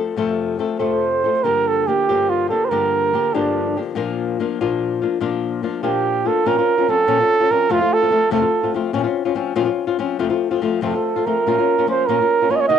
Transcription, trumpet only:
0.79 1.45 C5 medium
1.43 1.69 A#4 medium
1.67 1.89 A4 medium
1.87 2.31 G4 medium
2.29 2.48 F4 medium
2.49 2.66 A4 medium
2.65 2.71 C5 medium
2.69 3.35 A#4 medium
3.34 3.81 D4 medium
5.84 6.29 G4 medium
6.27 6.49 A4 medium
6.47 6.91 A#4 medium
6.89 7.53 A4 medium
7.51 7.73 A#4 medium
7.71 7.95 F4 medium
7.93 8.31 A4 medium
8.32 8.76 A4 medium
10.84 11.27 A4 medium
11.25 11.87 A#4 medium
11.89 12.09 C5 medium
12.07 12.52 A#4 medium
12.51 12.57 C#5 medium
12.55 12.62 D#5 medium
12.60 12.67 C#5 medium
12.68 12.78 D#5 loud

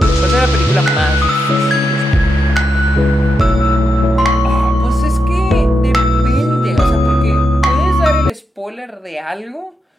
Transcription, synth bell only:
0.02 0.89 E6 medium
0.86 1.22 F#6 medium
1.22 1.29 D#6 medium
1.29 1.68 E6 medium
1.71 2.58 G#6 loud
2.56 3.42 F#6 medium
3.41 4.14 E6 loud
4.18 4.25 C6 medium
4.26 5.90 C#6 medium
5.95 6.81 E6 medium
6.79 7.59 D#6 loud
7.63 8.06 C#6 medium
8.06 8.30 E6 loud

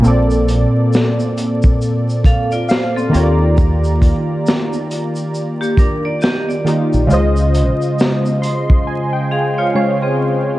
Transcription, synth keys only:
0.01 3.08 A#2 medium
0.01 3.08 A#3 medium
0.01 3.09 C4 medium
0.06 3.10 A4 medium
0.06 3.11 D5 medium
2.69 3.10 F5 medium
3.09 6.61 D#3 medium
3.09 6.61 A#3 medium
3.09 6.62 F4 medium
3.09 3.54 A#5 medium
3.15 6.63 G4 medium
3.15 3.23 C#5 medium
3.23 6.67 D5 medium
6.65 7.10 D#3 medium
6.65 7.10 A#3 medium
6.65 7.11 D#4 medium
6.65 7.09 F4 medium
6.65 7.11 G4 medium
7.07 9.70 C#3 medium
7.07 9.70 G#3 medium
7.07 9.71 F4 medium
7.12 9.72 C5 medium
7.12 9.73 D#5 loud
8.42 8.83 C6 medium
8.87 9.12 G#5 medium
9.13 9.54 G5 medium
9.59 9.74 F5 medium
9.74 10.59 C#3 medium
9.74 10.59 G#3 medium
9.74 10.59 F4 soft
9.74 10.01 C5 medium
9.74 10.01 C#5 medium
9.74 10.59 F5 medium
10.02 10.59 C5 medium

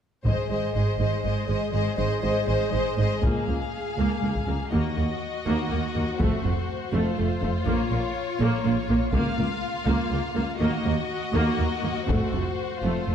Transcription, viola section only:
0.26 0.50 G#3 soft
0.26 0.50 G#4 soft
0.51 0.75 G#3 soft
0.51 0.74 G#4 soft
0.76 0.99 G#3 soft
0.76 0.98 G#4 soft
1.00 1.24 G#3 soft
1.00 1.24 G#4 soft
1.25 1.48 G#3 soft
1.25 1.48 G#4 soft
1.50 1.73 G#3 soft
1.50 1.73 G#4 soft
1.74 1.98 G#3 soft
1.74 1.97 G#4 soft
1.99 2.22 G#3 soft
1.99 2.22 G#4 soft
2.23 2.47 G#3 soft
2.23 2.47 G#4 soft
2.48 2.72 G#3 soft
2.48 2.72 G#4 soft
2.73 2.98 G#3 soft
2.73 2.98 G#4 soft
2.99 3.23 G#3 soft
2.99 3.23 G#4 soft
3.24 3.47 A#3 soft
3.48 3.56 A#3 soft
3.98 4.21 A#3 soft
4.23 4.31 A#3 soft
4.48 4.56 A#3 soft
4.73 4.96 A#3 soft
4.97 5.05 A#3 soft
5.46 5.69 A#3 soft
5.71 5.79 A#3 soft
5.95 6.03 A#3 soft
6.19 6.42 A3 medium
6.45 6.53 A3 soft
6.93 7.16 A3 medium
7.18 7.26 A3 soft
7.42 7.50 A3 soft
7.67 7.90 A#3 soft
7.91 7.99 A#3 soft
8.41 8.63 A#3 medium
8.65 8.73 A#3 soft
8.90 8.98 A#3 soft
9.14 9.36 A#3 medium
9.38 9.46 A#3 soft
9.87 10.10 A#3 medium
10.12 10.20 A#3 soft
10.36 10.44 A#3 soft
10.60 10.83 A#3 soft
10.84 10.92 A#3 soft
11.34 11.57 A#3 medium
11.58 11.66 A#3 soft
11.83 11.91 A#3 soft
12.08 12.31 A3 soft
12.34 12.42 A3 soft
12.83 13.06 A3 soft
13.09 13.14 A3 soft

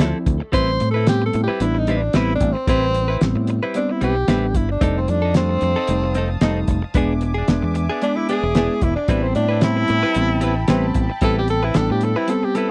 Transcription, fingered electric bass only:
0.00 0.12 D2 loud
0.26 0.39 D2 loud
0.53 0.77 A1 medium
0.81 1.29 A2 medium
1.34 1.47 A2 loud
1.49 muted fingered electric bass stroke soft
1.60 2.08 A1 medium
2.15 2.38 A1 medium
2.41 2.53 A1 loud
2.67 3.16 A1 medium
3.21 3.34 A1 medium
3.35 3.59 A2 medium
4.02 4.26 B1 medium
4.28 4.52 A1 medium
4.54 4.79 G1 medium
4.81 5.05 F1 medium
5.08 5.56 F2 medium
5.62 5.75 F2 medium
5.76 muted fingered electric bass stroke soft
5.88 6.36 F1 medium
6.42 6.66 F1 medium
6.68 6.81 F1 loud
6.94 7.43 E1 medium
7.49 7.62 E1 medium
7.63 7.87 E2 medium
8.43 8.67 E1 loud
8.82 8.95 E1 loud
9.08 9.33 A1 medium
9.36 9.84 A2 medium
9.90 10.02 A2 loud
10.03 muted fingered electric bass stroke soft
10.16 10.64 A1 medium
10.69 10.93 A1 medium
10.95 11.08 A1 loud
11.22 11.70 A1 medium
11.76 11.89 A1 medium
11.91 12.14 A2 medium

